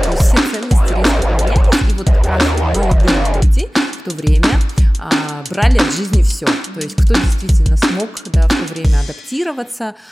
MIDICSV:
0, 0, Header, 1, 3, 480
1, 0, Start_track
1, 0, Key_signature, 5, "minor"
1, 0, Tempo, 338983
1, 1005, Time_signature, 4, 2, 24, 8
1, 13783, End_track
2, 0, Start_track
2, 0, Title_t, "Wobble bass"
2, 0, Program_c, 0, 39
2, 0, Note_on_c, 0, 32, 98
2, 507, Note_off_c, 0, 32, 0
2, 1006, Note_on_c, 0, 32, 96
2, 1707, Note_off_c, 0, 32, 0
2, 1727, Note_on_c, 0, 32, 99
2, 2427, Note_off_c, 0, 32, 0
2, 2926, Note_on_c, 0, 35, 93
2, 3147, Note_off_c, 0, 35, 0
2, 3167, Note_on_c, 0, 39, 99
2, 3867, Note_off_c, 0, 39, 0
2, 3887, Note_on_c, 0, 30, 99
2, 4827, Note_off_c, 0, 30, 0
2, 13783, End_track
3, 0, Start_track
3, 0, Title_t, "Drums"
3, 46, Note_on_c, 9, 51, 90
3, 47, Note_on_c, 9, 42, 91
3, 167, Note_off_c, 9, 42, 0
3, 167, Note_on_c, 9, 42, 38
3, 188, Note_off_c, 9, 51, 0
3, 286, Note_on_c, 9, 36, 107
3, 287, Note_off_c, 9, 42, 0
3, 287, Note_on_c, 9, 38, 44
3, 287, Note_on_c, 9, 42, 66
3, 287, Note_on_c, 9, 51, 71
3, 407, Note_off_c, 9, 42, 0
3, 407, Note_on_c, 9, 42, 37
3, 428, Note_off_c, 9, 36, 0
3, 428, Note_off_c, 9, 38, 0
3, 428, Note_off_c, 9, 51, 0
3, 526, Note_off_c, 9, 42, 0
3, 526, Note_on_c, 9, 38, 124
3, 526, Note_on_c, 9, 42, 96
3, 527, Note_off_c, 9, 38, 0
3, 527, Note_on_c, 9, 38, 116
3, 527, Note_on_c, 9, 51, 93
3, 646, Note_off_c, 9, 38, 0
3, 646, Note_on_c, 9, 38, 37
3, 668, Note_off_c, 9, 42, 0
3, 668, Note_off_c, 9, 51, 0
3, 766, Note_on_c, 9, 42, 70
3, 767, Note_on_c, 9, 51, 67
3, 788, Note_off_c, 9, 38, 0
3, 886, Note_off_c, 9, 42, 0
3, 886, Note_on_c, 9, 42, 38
3, 887, Note_on_c, 9, 38, 44
3, 908, Note_off_c, 9, 51, 0
3, 1006, Note_off_c, 9, 42, 0
3, 1006, Note_on_c, 9, 36, 126
3, 1006, Note_on_c, 9, 42, 89
3, 1028, Note_off_c, 9, 38, 0
3, 1148, Note_off_c, 9, 36, 0
3, 1148, Note_off_c, 9, 42, 0
3, 1247, Note_on_c, 9, 42, 67
3, 1388, Note_off_c, 9, 42, 0
3, 1487, Note_on_c, 9, 38, 118
3, 1487, Note_on_c, 9, 42, 85
3, 1628, Note_off_c, 9, 38, 0
3, 1628, Note_off_c, 9, 42, 0
3, 1726, Note_on_c, 9, 42, 64
3, 1868, Note_off_c, 9, 42, 0
3, 1966, Note_on_c, 9, 42, 89
3, 2086, Note_off_c, 9, 42, 0
3, 2086, Note_on_c, 9, 42, 36
3, 2205, Note_off_c, 9, 42, 0
3, 2205, Note_on_c, 9, 42, 65
3, 2206, Note_on_c, 9, 36, 109
3, 2326, Note_off_c, 9, 42, 0
3, 2326, Note_on_c, 9, 42, 38
3, 2348, Note_off_c, 9, 36, 0
3, 2445, Note_off_c, 9, 42, 0
3, 2445, Note_on_c, 9, 38, 120
3, 2445, Note_on_c, 9, 42, 88
3, 2566, Note_on_c, 9, 36, 60
3, 2587, Note_off_c, 9, 38, 0
3, 2587, Note_off_c, 9, 42, 0
3, 2686, Note_on_c, 9, 42, 68
3, 2708, Note_off_c, 9, 36, 0
3, 2806, Note_off_c, 9, 42, 0
3, 2806, Note_on_c, 9, 42, 36
3, 2926, Note_off_c, 9, 42, 0
3, 2926, Note_on_c, 9, 36, 120
3, 2926, Note_on_c, 9, 42, 89
3, 3067, Note_off_c, 9, 42, 0
3, 3068, Note_off_c, 9, 36, 0
3, 3166, Note_on_c, 9, 42, 63
3, 3307, Note_off_c, 9, 42, 0
3, 3406, Note_on_c, 9, 38, 115
3, 3406, Note_on_c, 9, 42, 86
3, 3547, Note_off_c, 9, 38, 0
3, 3547, Note_off_c, 9, 42, 0
3, 3646, Note_on_c, 9, 42, 60
3, 3787, Note_off_c, 9, 42, 0
3, 3886, Note_on_c, 9, 42, 89
3, 4006, Note_off_c, 9, 42, 0
3, 4006, Note_on_c, 9, 42, 35
3, 4126, Note_off_c, 9, 42, 0
3, 4126, Note_on_c, 9, 36, 108
3, 4126, Note_on_c, 9, 42, 59
3, 4246, Note_off_c, 9, 42, 0
3, 4246, Note_on_c, 9, 42, 36
3, 4268, Note_off_c, 9, 36, 0
3, 4366, Note_off_c, 9, 42, 0
3, 4366, Note_on_c, 9, 38, 123
3, 4366, Note_on_c, 9, 42, 85
3, 4486, Note_off_c, 9, 38, 0
3, 4486, Note_on_c, 9, 38, 39
3, 4508, Note_off_c, 9, 42, 0
3, 4606, Note_on_c, 9, 42, 64
3, 4628, Note_off_c, 9, 38, 0
3, 4727, Note_off_c, 9, 42, 0
3, 4727, Note_on_c, 9, 42, 35
3, 4846, Note_on_c, 9, 36, 115
3, 4847, Note_off_c, 9, 42, 0
3, 4847, Note_on_c, 9, 42, 91
3, 4987, Note_off_c, 9, 36, 0
3, 4988, Note_off_c, 9, 42, 0
3, 5087, Note_on_c, 9, 42, 61
3, 5228, Note_off_c, 9, 42, 0
3, 5327, Note_on_c, 9, 38, 114
3, 5327, Note_on_c, 9, 42, 83
3, 5468, Note_off_c, 9, 38, 0
3, 5468, Note_off_c, 9, 42, 0
3, 5567, Note_on_c, 9, 42, 63
3, 5708, Note_off_c, 9, 42, 0
3, 5806, Note_on_c, 9, 42, 84
3, 5927, Note_off_c, 9, 42, 0
3, 5927, Note_on_c, 9, 42, 36
3, 6046, Note_off_c, 9, 42, 0
3, 6046, Note_on_c, 9, 36, 101
3, 6046, Note_on_c, 9, 42, 60
3, 6166, Note_off_c, 9, 42, 0
3, 6166, Note_on_c, 9, 42, 36
3, 6187, Note_off_c, 9, 36, 0
3, 6286, Note_off_c, 9, 42, 0
3, 6286, Note_on_c, 9, 38, 111
3, 6286, Note_on_c, 9, 42, 89
3, 6406, Note_on_c, 9, 36, 55
3, 6428, Note_off_c, 9, 38, 0
3, 6428, Note_off_c, 9, 42, 0
3, 6526, Note_on_c, 9, 42, 63
3, 6547, Note_off_c, 9, 36, 0
3, 6647, Note_off_c, 9, 42, 0
3, 6647, Note_on_c, 9, 42, 35
3, 6766, Note_off_c, 9, 42, 0
3, 6766, Note_on_c, 9, 36, 111
3, 6766, Note_on_c, 9, 42, 86
3, 6907, Note_off_c, 9, 36, 0
3, 6908, Note_off_c, 9, 42, 0
3, 7006, Note_on_c, 9, 42, 62
3, 7148, Note_off_c, 9, 42, 0
3, 7246, Note_on_c, 9, 38, 115
3, 7246, Note_on_c, 9, 42, 91
3, 7388, Note_off_c, 9, 38, 0
3, 7388, Note_off_c, 9, 42, 0
3, 7486, Note_on_c, 9, 42, 62
3, 7627, Note_off_c, 9, 42, 0
3, 7726, Note_on_c, 9, 42, 92
3, 7846, Note_off_c, 9, 42, 0
3, 7846, Note_on_c, 9, 42, 36
3, 7965, Note_off_c, 9, 42, 0
3, 7965, Note_on_c, 9, 42, 63
3, 7966, Note_on_c, 9, 36, 96
3, 8085, Note_off_c, 9, 42, 0
3, 8085, Note_on_c, 9, 42, 35
3, 8107, Note_off_c, 9, 36, 0
3, 8205, Note_off_c, 9, 42, 0
3, 8205, Note_on_c, 9, 38, 118
3, 8205, Note_on_c, 9, 42, 85
3, 8326, Note_off_c, 9, 38, 0
3, 8326, Note_on_c, 9, 38, 35
3, 8347, Note_off_c, 9, 42, 0
3, 8446, Note_on_c, 9, 42, 69
3, 8467, Note_off_c, 9, 38, 0
3, 8566, Note_off_c, 9, 42, 0
3, 8566, Note_on_c, 9, 42, 35
3, 8686, Note_off_c, 9, 42, 0
3, 8686, Note_on_c, 9, 36, 109
3, 8686, Note_on_c, 9, 42, 94
3, 8827, Note_off_c, 9, 36, 0
3, 8827, Note_off_c, 9, 42, 0
3, 8926, Note_on_c, 9, 42, 68
3, 9067, Note_off_c, 9, 42, 0
3, 9166, Note_on_c, 9, 38, 102
3, 9166, Note_on_c, 9, 42, 92
3, 9308, Note_off_c, 9, 38, 0
3, 9308, Note_off_c, 9, 42, 0
3, 9406, Note_on_c, 9, 42, 66
3, 9547, Note_off_c, 9, 42, 0
3, 9646, Note_on_c, 9, 42, 92
3, 9766, Note_off_c, 9, 42, 0
3, 9766, Note_on_c, 9, 42, 37
3, 9886, Note_off_c, 9, 42, 0
3, 9886, Note_on_c, 9, 36, 99
3, 9886, Note_on_c, 9, 42, 68
3, 10006, Note_off_c, 9, 42, 0
3, 10006, Note_on_c, 9, 42, 37
3, 10027, Note_off_c, 9, 36, 0
3, 10126, Note_off_c, 9, 42, 0
3, 10126, Note_on_c, 9, 38, 112
3, 10126, Note_on_c, 9, 42, 92
3, 10245, Note_on_c, 9, 36, 55
3, 10268, Note_off_c, 9, 38, 0
3, 10268, Note_off_c, 9, 42, 0
3, 10366, Note_on_c, 9, 42, 69
3, 10387, Note_off_c, 9, 36, 0
3, 10485, Note_off_c, 9, 42, 0
3, 10485, Note_on_c, 9, 42, 36
3, 10605, Note_off_c, 9, 42, 0
3, 10605, Note_on_c, 9, 42, 94
3, 10606, Note_on_c, 9, 36, 109
3, 10747, Note_off_c, 9, 36, 0
3, 10747, Note_off_c, 9, 42, 0
3, 10845, Note_on_c, 9, 42, 68
3, 10846, Note_on_c, 9, 36, 57
3, 10987, Note_off_c, 9, 36, 0
3, 10987, Note_off_c, 9, 42, 0
3, 11086, Note_on_c, 9, 38, 114
3, 11086, Note_on_c, 9, 42, 90
3, 11227, Note_off_c, 9, 38, 0
3, 11227, Note_off_c, 9, 42, 0
3, 11326, Note_on_c, 9, 42, 67
3, 11467, Note_off_c, 9, 42, 0
3, 11565, Note_on_c, 9, 42, 92
3, 11686, Note_off_c, 9, 42, 0
3, 11686, Note_on_c, 9, 42, 38
3, 11805, Note_off_c, 9, 42, 0
3, 11805, Note_on_c, 9, 36, 105
3, 11805, Note_on_c, 9, 42, 66
3, 11926, Note_off_c, 9, 42, 0
3, 11926, Note_on_c, 9, 42, 37
3, 11947, Note_off_c, 9, 36, 0
3, 12046, Note_off_c, 9, 42, 0
3, 12046, Note_on_c, 9, 38, 115
3, 12046, Note_on_c, 9, 42, 95
3, 12165, Note_off_c, 9, 38, 0
3, 12165, Note_on_c, 9, 38, 34
3, 12187, Note_off_c, 9, 42, 0
3, 12285, Note_on_c, 9, 42, 68
3, 12307, Note_off_c, 9, 38, 0
3, 12406, Note_off_c, 9, 42, 0
3, 12406, Note_on_c, 9, 42, 37
3, 12525, Note_on_c, 9, 36, 113
3, 12526, Note_on_c, 9, 49, 84
3, 12547, Note_off_c, 9, 42, 0
3, 12667, Note_off_c, 9, 36, 0
3, 12667, Note_off_c, 9, 49, 0
3, 13783, End_track
0, 0, End_of_file